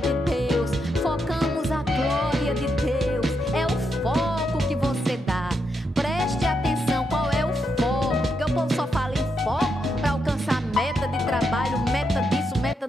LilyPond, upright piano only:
<<
  \new Staff \with { instrumentName = "Upright piano" } { \time 4/4 \key cis \dorian \tempo 4 = 132 <cis' e' gis' ais' cis'' fis''>8 r8 <cis' e' gis' ais'>8 r8 <cis' e' gis' b'>8 r8 <cis' e' gis' dis''>8 r8 | \tuplet 3/2 { fis''8 e''8 cis''8 b'8 gis'8 cis''8 b'8 cis''8 b'8 b'8 cis''8 gis'8 } | r8 b'8 cis''8 dis''8 cis''2~ | cis''8 r4 gis''8 fis''8 gis''8 fis''8 e''8 |
\tuplet 3/2 { dis''8 cis''8 b'8 b'8 cis''8 dis''8~ } dis''8 cis''8 b'8 r8 | dis''8 fis''8 gis''8 dis''8 r4. b''8 | \tuplet 3/2 { gis''8 fis''8 e''8 fis''8 ais''8 gis''8 fis''8 e''8 gis''8 fis''4 e''8 } | }
  \new Staff \with { instrumentName = "Upright piano" } { \clef bass \time 4/4 \key cis \dorian r1 | <e gis cis'>4. r4 <e gis cis'>8 r4 | <dis fis b>2~ <dis fis b>8 <dis fis b>8 r4 | r4. <cis fis ais>4. r4 |
r4. <dis fis b>8 r2 | r4. <dis gis b>8 r2 | r8 <e gis ais>2.~ <e gis ais>8 | }
>>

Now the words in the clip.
de Deus, focamos a glória de Deus. É o foco que você dá. Preste atenção qual é o foco, porque o povo só fala em foco para alcançar meta de trabalho, meta disso, meta